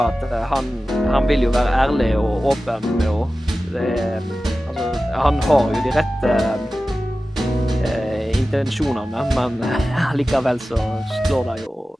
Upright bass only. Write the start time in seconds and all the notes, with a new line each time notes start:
0.07 F1
1.04 F1
1.85 A1
2.02 A#1
2.99 D#2
3.47 F2
3.96 F#2
4.44 D#2
4.93 A#1
5.42 G#1
5.90 G1
6.39 A1
6.88 G#1
7.36 B1
7.85 D#2
8.33 G#2
8.82 F#2
9.30 A#2
9.46 A2
9.62 F#2
9.79 B2
10.27 A2
10.76 G#2
11.25 F#2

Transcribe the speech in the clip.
at eh, han, han vil jo være ærlig og åpen med henne. Det er, altså, han har jo de rette eh, intensjonene, men likevel så slår det jo